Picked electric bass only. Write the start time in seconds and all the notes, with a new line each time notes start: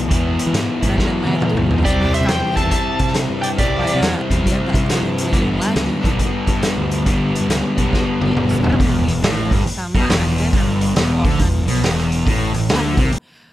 Already playing: B1
0.11 E2
0.47 E3
0.53 G#2
0.83 G#2
1.25 E3
1.54 C#2
1.86 C2
2.21 C3
2.28 E2
2.57 E2
3.00 C3
3.29 G2
3.59 C2
3.95 C3
4.01 E2
4.30 E2
4.74 C3
5.02 G2
5.33 G1
5.68 G2
5.76 C#2
6.04 B1
6.48 G2
6.77 D2
7.06 G1
7.41 G2
7.49 C#2
7.78 B1
8.20 G1
8.35 F#1
8.63 E1
8.80 E1
9.07 E1
9.22 A1
9.52 G1
9.66 muted picked electric bass stroke
9.95 B1
10.08 E1
10.53 G1
10.96 E1
11.24 D2
11.40 E1
11.67 B1
11.82 E1
12.27 A1
12.54 A1
12.70 D2
12.98 C2
13.13 muted picked electric bass stroke